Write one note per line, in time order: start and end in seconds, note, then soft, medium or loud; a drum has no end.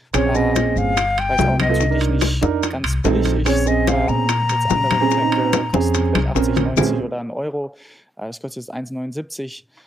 0.13 0.72 A#1 medium
0.13 0.28 C4 medium
0.13 0.28 C#4 medium
0.13 0.29 G#4 medium
0.13 0.37 C#5 medium
0.13 high bongo medium
0.13 high conga soft
0.13 high timbale medium
0.13 claves medium
0.13 maracas medium
0.34 0.93 C4 medium
0.34 0.93 C#4 medium
0.34 0.93 G#4 medium
0.34 0.79 D#5 medium
0.34 high conga soft
0.34 maracas soft
0.56 high bongo medium
0.56 high conga loud
0.56 high timbale medium
0.56 maracas medium
0.76 1.34 G1 medium
0.76 1.21 F5 medium
0.76 high conga soft
0.76 maracas soft
0.97 high bongo medium
0.97 high conga soft
0.97 high timbale medium
0.97 claves medium
0.97 maracas medium
1.18 1.60 G5 loud
1.18 high conga soft
1.18 high timbale medium
1.38 2.36 C2 medium
1.38 high bongo medium
1.38 low bongo medium
1.38 high conga medium
1.38 low timbale medium
1.38 maracas medium
1.59 1.99 D#5 medium
1.59 high conga medium
1.59 high timbale medium
1.59 claves medium
1.59 maracas soft
1.69 1.80 B3 medium
1.69 1.80 F4 medium
1.69 1.80 A4 medium
1.80 high bongo medium
1.80 high conga soft
1.80 maracas medium
1.90 2.27 D4 medium
1.90 2.27 D#4 medium
1.90 2.27 A#4 medium
2.01 high bongo soft
2.01 high conga soft
2.01 high timbale medium
2.21 high bongo medium
2.21 high conga medium
2.21 high timbale medium
2.21 claves medium
2.21 maracas medium
2.41 2.81 F2 medium
2.41 2.63 D4 medium
2.41 2.63 D#4 medium
2.41 2.63 A#4 medium
2.41 high bongo soft
2.41 high conga loud
2.41 maracas soft
2.63 high bongo medium
2.63 high conga soft
2.63 high timbale medium
2.63 maracas medium
2.84 3.03 C2 medium
2.84 high conga soft
2.84 high timbale medium
2.84 claves medium
3.04 4.02 A#1 medium
3.04 3.33 C4 medium
3.04 3.34 D#4 medium
3.04 3.34 A4 medium
3.04 high bongo medium
3.04 low bongo medium
3.04 high conga soft
3.04 low timbale medium
3.04 maracas medium
3.25 high bongo soft
3.25 high conga medium
3.25 high timbale medium
3.25 maracas soft
3.45 3.60 C4 medium
3.45 3.60 C#4 medium
3.45 3.61 G#4 medium
3.45 3.69 C#5 medium
3.45 high bongo medium
3.45 high conga soft
3.45 high timbale medium
3.45 claves medium
3.45 maracas medium
3.66 4.24 C4 medium
3.66 4.25 C#4 medium
3.66 4.25 G#4 medium
3.66 3.90 D#5 medium
3.66 high conga soft
3.66 maracas medium
3.87 4.10 F5 loud
3.87 high bongo medium
3.87 high conga medium
3.87 high timbale medium
3.87 maracas medium
4.08 4.66 A#2 medium
4.08 6.36 A#5 loud
4.08 high conga soft
4.08 maracas soft
4.29 high bongo medium
4.29 high conga soft
4.29 high timbale medium
4.29 claves medium
4.29 maracas medium
4.49 high conga soft
4.49 high timbale medium
4.49 maracas medium
4.70 5.68 A#2 medium
4.70 high bongo medium
4.70 low bongo medium
4.70 high conga medium
4.70 maracas medium
4.91 high conga medium
4.91 high timbale medium
4.91 claves medium
4.91 maracas soft
5.00 5.15 C4 medium
5.00 5.16 C#4 medium
5.00 5.16 G#4 medium
5.11 high bongo medium
5.11 high conga soft
5.11 maracas medium
5.21 5.58 C4 medium
5.21 5.58 C#4 medium
5.21 5.58 D#4 medium
5.32 high bongo soft
5.32 high conga soft
5.32 high timbale medium
5.53 high bongo medium
5.53 high conga loud
5.53 high timbale medium
5.53 claves medium
5.53 maracas medium
5.73 6.12 F2 medium
5.73 6.17 C4 medium
5.73 6.17 C#4 medium
5.73 6.18 G#4 loud
5.73 high bongo soft
5.73 high conga loud
5.73 maracas soft
5.94 high bongo medium
5.94 high conga soft
5.94 high timbale medium
5.94 maracas medium
6.15 6.34 C2 medium
6.15 high conga loud
6.15 high timbale medium
6.15 claves medium
6.35 6.72 A#1 medium
6.35 6.64 C4 medium
6.35 6.65 C#4 medium
6.35 6.65 A#4 medium
6.35 high bongo medium
6.35 low bongo medium
6.35 maracas medium
6.56 high bongo medium
6.56 low conga medium
6.56 high timbale medium
6.56 maracas soft
6.77 6.96 A#1 medium
6.77 6.97 C4 medium
6.77 6.97 C#4 medium
6.77 6.97 G#4 medium
6.77 low bongo loud
6.77 low conga medium
6.77 low timbale medium
6.77 claves medium
6.77 maracas medium